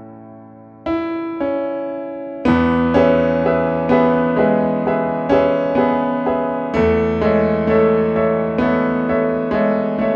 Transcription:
0.00 2.40 A2 medium
0.00 2.42 A3 medium
0.00 1.39 C#4 soft
0.00 0.85 E4 medium
0.00 0.88 A4 medium
0.86 1.41 E4 medium
1.40 2.46 C#4 medium
2.45 2.95 E2 medium
2.45 2.95 B3 loud
2.94 3.90 C#4 loud
2.94 3.40 G#4 medium
2.94 3.40 B4 soft
2.94 3.40 E5 medium
3.45 3.88 G#4 medium
3.45 3.88 B4 medium
3.45 3.88 E5 medium
3.89 4.38 B3 medium
3.89 4.35 G#4 medium
3.89 4.35 B4 medium
3.89 4.35 E5 medium
4.36 5.30 G#3 medium
4.36 4.81 G#4 soft
4.36 4.82 B4 medium
4.36 4.82 E5 medium
4.87 5.28 G#4 medium
4.87 5.28 B4 medium
4.87 5.28 E5 medium
5.29 5.77 C#4 loud
5.29 5.74 G#4 medium
5.29 5.74 B4 medium
5.29 5.74 E5 medium
5.75 6.74 B3 medium
5.75 6.22 G#4 medium
5.75 6.22 B4 soft
5.75 6.22 E5 medium
6.26 6.71 G#4 medium
6.26 6.71 B4 medium
6.26 6.71 E5 medium
6.74 7.22 E2 medium
6.74 7.23 A3 loud
7.21 7.69 G#3 medium
7.21 7.66 A4 soft
7.21 7.66 C#5 soft
7.21 7.67 E5 medium
7.67 8.60 A3 medium
7.67 8.11 A4 medium
7.67 8.11 C#5 medium
7.67 8.11 E5 medium
8.15 8.57 A4 medium
8.15 8.58 C#5 medium
8.15 8.58 E5 medium
8.58 9.53 B3 medium
8.58 9.04 A4 medium
8.58 9.04 C#5 medium
8.58 9.04 E5 medium
9.09 9.50 A4 medium
9.09 9.51 C#5 medium
9.09 9.51 E5 medium
9.51 9.99 G#3 medium
9.51 9.96 A4 medium
9.51 9.96 C#5 medium
9.51 9.96 E5 medium
9.98 10.16 A3 medium
9.98 10.16 A4 soft
9.98 10.16 C#5 soft
9.98 10.16 E5 medium

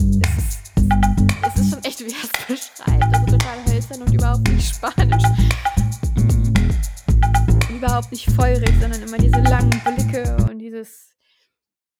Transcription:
0.00 0.24 G2 medium
0.12 cabasa soft
0.24 0.35 D2 medium
0.24 finger snap loud
0.24 cabasa soft
0.39 kick medium
0.39 cabasa soft
0.51 cabasa medium
0.65 cabasa soft
0.77 1.12 G1 loud
0.77 kick loud
0.77 cabasa soft
0.91 cabasa soft
0.91 low woodblock medium
1.03 cabasa medium
1.03 low woodblock medium
1.17 1.27 G1 medium
1.17 cabasa soft
1.29 finger snap loud
1.29 cabasa soft
1.43 cabasa soft
1.43 low woodblock medium
1.56 1.66 G2 medium
1.56 cabasa medium
1.70 cabasa soft
1.83 cabasa soft
1.97 cabasa soft
2.09 cabasa medium
2.23 cabasa soft
2.34 finger snap loud
2.34 cabasa soft
2.49 cabasa soft
2.62 cabasa medium
2.76 cabasa soft
2.88 3.22 A1 loud
2.88 kick loud
2.88 cabasa soft
3.01 cabasa soft
3.01 low woodblock medium
3.14 cabasa medium
3.14 low woodblock medium
3.27 3.37 A1 loud
3.27 cabasa soft
3.40 finger snap loud
3.40 cabasa soft
3.66 3.77 A2 medium
3.66 cabasa medium
3.81 cabasa soft
3.93 cabasa soft
4.07 4.47 A2 medium
4.07 cabasa soft
4.19 kick loud
4.19 cabasa medium
4.34 cabasa soft
4.45 4.56 E1 medium
4.45 finger snap loud
4.45 cabasa soft
4.59 kick medium
4.59 cabasa soft
4.73 cabasa medium
4.87 cabasa soft
4.98 5.33 A1 loud
4.98 kick loud
4.98 cabasa soft
5.12 cabasa soft
5.12 low woodblock medium
5.24 cabasa medium
5.24 low woodblock medium
5.38 5.48 A1 medium
5.38 cabasa soft
5.51 finger snap loud
5.51 cabasa soft
5.65 cabasa soft
5.65 low woodblock medium
5.77 5.88 A2 medium
5.77 cabasa medium
5.92 cabasa soft
6.03 kick medium
6.03 cabasa soft
6.17 6.56 A2 medium
6.17 cabasa soft
6.30 kick loud
6.30 cabasa medium
6.45 cabasa soft
6.55 6.66 E1 medium
6.55 finger snap loud
6.55 cabasa soft
6.70 kick loud
6.70 cabasa soft
6.83 cabasa medium
6.97 cabasa soft
7.08 7.43 A1 medium
7.08 kick loud
7.08 cabasa soft
7.23 cabasa soft
7.23 low woodblock medium
7.34 cabasa medium
7.34 low woodblock medium
7.48 7.58 A1 loud
7.48 cabasa soft
7.61 finger snap loud
7.61 cabasa soft
7.87 7.98 A2 medium
7.87 cabasa medium
8.02 cabasa soft
8.15 cabasa soft
8.27 8.67 A2 medium
8.27 cabasa soft
8.40 kick loud
8.40 cabasa medium
8.55 cabasa soft
8.66 8.77 E1 medium
8.66 finger snap loud
8.66 cabasa soft
8.81 kick medium
8.81 cabasa soft
8.93 cabasa medium
9.07 cabasa soft
9.19 9.54 A1 loud
9.19 kick loud
9.19 cabasa soft
9.33 cabasa soft
9.33 low woodblock medium
9.45 cabasa medium
9.45 low woodblock medium
9.59 9.68 A1 medium
9.59 cabasa soft
9.72 finger snap loud
9.72 cabasa soft
9.86 cabasa soft
9.86 low woodblock medium
9.97 10.08 A2 medium
9.97 cabasa medium
10.13 cabasa soft
10.25 kick medium
10.25 cabasa soft
10.38 10.47 A2 medium
10.38 cabasa soft

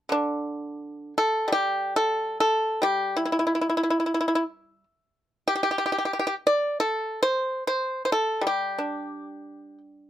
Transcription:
0.09 2.17 D3 medium
0.09 1.13 D4 medium
1.18 1.49 A4 medium
1.48 2.80 G3 medium
1.52 1.93 G4 medium
1.96 2.37 A4 medium
2.40 2.82 A4 medium
2.82 4.83 G3 medium
2.82 3.15 G4 medium
3.16 3.24 E4 medium
3.25 3.31 E4 medium
3.32 3.38 E4 medium
3.39 3.45 E4 soft
3.47 3.54 E4 soft
3.55 3.60 E4 soft
3.61 3.68 E4 medium
3.69 3.76 E4 soft
3.77 3.82 E4 medium
3.83 3.89 E4 soft
3.90 3.98 E4 medium
4.00 4.05 E4 soft
4.06 4.13 E4 soft
4.14 4.19 E4 soft
4.21 4.27 E4 medium
4.28 4.34 E4 medium
4.35 4.42 E4 medium
5.48 5.54 G4 medium
5.55 5.62 G4 medium
5.63 5.70 G4 medium
5.71 5.77 G4 medium
5.78 5.84 G4 medium
5.86 5.91 G4 medium
5.92 5.97 G4 medium
5.98 6.04 G4 medium
6.05 6.12 G4 medium
6.13 6.18 G4 medium
6.19 6.26 G4 medium
6.27 6.33 G4 medium
6.47 6.77 D5 loud
6.80 7.20 A4 loud
7.23 7.63 C5 medium
7.67 8.01 C5 medium
8.05 8.11 C5 medium
8.12 8.43 A4 medium
8.41 10.10 G3 medium
8.47 9.78 G4 medium
8.78 10.10 D4 soft

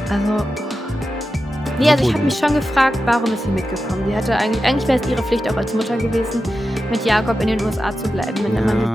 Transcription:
0.00 0.98 C4 medium
0.00 0.98 D4 medium
0.00 0.99 F4 medium
0.00 1.00 A4 medium
0.00 1.00 D5 medium
0.06 2.59 F3 medium
0.06 2.59 C4 medium
0.06 2.59 D4 medium
0.06 kick loud
0.06 open hi-hat soft
0.06 shaker soft
0.25 shaker soft
0.38 0.52 D2 loud
0.38 shaker medium
0.56 open hi-hat medium
0.56 high bongo medium
0.56 claves medium
0.56 shaker soft
0.71 snare loud
0.71 open hi-hat soft
0.71 shaker soft
0.89 0.98 A1 medium
0.89 shaker soft
1.01 1.18 C4 medium
1.01 1.18 D4 medium
1.01 1.19 F4 medium
1.01 1.19 A4 medium
1.01 1.19 C5 medium
1.01 kick medium
1.01 high bongo medium
1.01 shaker medium
1.21 open hi-hat medium
1.21 shaker soft
1.34 1.76 D2 medium
1.34 kick loud
1.34 open hi-hat soft
1.34 claves medium
1.34 shaker soft
1.53 shaker soft
1.65 1.90 C4 medium
1.65 1.90 D4 medium
1.65 1.90 F4 medium
1.65 1.91 A4 medium
1.65 1.91 D5 loud
1.65 high bongo medium
1.65 shaker medium
1.84 snare soft
1.84 open hi-hat medium
1.84 shaker soft
1.98 2.11 D2 medium
1.98 2.26 F4 medium
1.98 snare loud
1.98 open hi-hat soft
1.98 shaker soft
2.16 2.28 C4 medium
2.16 2.29 D4 medium
2.16 2.29 F4 medium
2.16 2.29 A4 medium
2.16 2.30 D5 loud
2.16 high bongo medium
2.16 claves medium
2.16 shaker soft
2.25 2.31 A4 medium
2.30 3.28 G4 loud
2.30 shaker medium
2.48 2.58 A1 loud
2.48 2.60 C4 medium
2.48 2.60 D4 medium
2.48 2.61 F4 medium
2.48 2.61 A4 medium
2.48 2.61 D5 loud
2.48 open hi-hat medium
2.48 shaker soft
2.60 7.69 C3 medium
2.60 8.87 D#3 medium
2.60 7.69 G3 medium
2.60 3.51 A#3 loud
2.60 7.69 A#3 medium
2.60 3.52 D4 medium
2.60 3.53 D#4 loud
2.60 5.15 D5 medium
2.60 kick loud
2.60 open hi-hat soft
2.60 shaker soft
2.64 3.53 G4 loud
2.64 3.54 C5 loud
2.80 claves medium
2.80 shaker soft
2.94 3.07 C2 loud
2.94 high bongo medium
2.94 shaker medium
3.13 open hi-hat medium
3.13 shaker soft
3.26 3.91 A#4 loud
3.26 snare loud
3.26 open hi-hat soft
3.26 shaker soft
3.44 3.54 G1 medium
3.56 4.35 A#3 medium
3.56 4.35 D4 medium
3.56 4.36 D#4 medium
3.56 kick medium
3.56 claves medium
3.56 shaker medium
3.60 4.37 G4 medium
3.60 4.37 C5 medium
3.76 open hi-hat medium
3.76 shaker soft
3.89 4.32 C2 medium
3.89 4.30 C5 loud
3.89 kick loud
3.89 open hi-hat soft
3.89 shaker soft
4.22 shaker medium
4.34 4.73 A#4 medium
4.39 4.99 A#3 medium
4.39 4.99 D4 medium
4.39 4.99 D#4 medium
4.39 5.00 G4 medium
4.39 5.00 C5 medium
4.39 open hi-hat medium
4.39 claves medium
4.39 shaker soft
4.53 4.96 C2 loud
4.53 snare loud
4.53 open hi-hat soft
4.53 shaker soft
4.77 5.19 A4 medium
4.85 high bongo medium
4.85 shaker medium
5.01 5.14 C2 medium
5.01 6.08 A#3 medium
5.01 6.09 D4 medium
5.01 6.10 D#4 medium
5.01 open hi-hat medium
5.01 high bongo medium
5.01 shaker soft
5.05 6.10 G4 medium
5.05 6.11 C5 medium
5.17 8.87 C4 medium
5.17 5.51 A#4 loud
5.17 kick loud
5.17 open hi-hat soft
5.17 claves medium
5.17 shaker soft
5.36 shaker soft
5.49 5.62 C2 loud
5.49 6.49 A4 medium
5.49 high bongo medium
5.49 shaker medium
5.67 open hi-hat medium
5.67 shaker soft
5.81 snare loud
5.81 open hi-hat soft
5.81 shaker soft
6.00 6.09 G1 medium
6.00 claves medium
6.00 shaker soft
6.12 6.29 A#3 medium
6.12 6.29 D4 medium
6.12 6.29 D#4 medium
6.12 6.30 G4 medium
6.12 6.30 A#4 loud
6.12 kick medium
6.12 shaker medium
6.31 open hi-hat medium
6.31 shaker soft
6.45 6.87 C2 medium
6.45 7.06 G4 medium
6.45 kick loud
6.45 open hi-hat soft
6.45 shaker soft
6.75 7.70 A#3 medium
6.75 7.70 D4 medium
6.75 7.71 D#4 medium
6.75 7.72 G4 medium
6.75 high bongo loud
6.75 claves medium
6.75 shaker medium
6.80 7.72 C5 medium
6.95 snare soft
6.95 open hi-hat medium
6.95 shaker soft
7.08 7.51 C2 loud
7.08 7.19 F4 medium
7.08 snare loud
7.08 open hi-hat soft
7.08 shaker soft
7.27 shaker soft
7.41 8.40 G4 loud
7.41 kick loud
7.41 shaker medium
7.59 7.69 C2 medium
7.59 open hi-hat medium
7.59 high bongo medium
7.59 claves medium
7.59 shaker soft
7.72 8.87 F3 medium
7.72 8.87 G4 medium
7.72 8.87 A5 loud
7.72 kick loud
7.72 open hi-hat soft
7.72 shaker soft
7.91 shaker soft
8.04 8.18 F1 loud
8.04 high bongo medium
8.04 shaker medium
8.23 open hi-hat medium
8.23 shaker soft
8.36 8.87 A4 loud
8.36 snare loud
8.36 open hi-hat soft
8.36 claves medium
8.36 shaker soft
8.55 8.65 C2 medium
8.66 8.87 A3 medium
8.66 8.87 C4 medium
8.66 8.87 D#4 medium
8.66 8.87 F4 medium
8.66 kick medium
8.66 shaker medium
8.71 8.87 C5 medium

